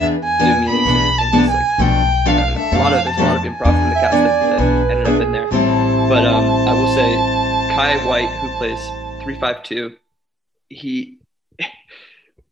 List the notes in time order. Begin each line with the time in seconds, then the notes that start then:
Already playing: E2 E3 B3 D4 G#4 B4
0.24 G#5
0.39 E3 B3 D4 G#4 B4
0.69 B3 D4 G#4 B5
0.85 B1 E3 B3 D4 G#4 B4
1.18 A5
1.32 E3 B3 D4 G#4 B4
1.50 G#5
1.78 B1 B2 F3 A3 D4 A4 B4 G5
2.25 B2 F3 A3 D4 A4 B4 F5
2.55 A3 D4 A4 E5
2.71 F2 B2 F3 A3 D4 A4 B4 F5
3.07 A5
3.19 B2 F3 A3 D4 A4 B4
3.51 G#5
3.64 E2 E3 B3 D4 G#4 B4
3.96 E5
4.11 E3 B3 D4 G#4 B4 D5
4.41 B3 D4 G#4
4.58 B1 E3 B3 D4 G#4 B4
5.05 E3 B3 D4 G#4 B4
5.51 A1 A2 E3 G3 C4 E4 A4 C5 A5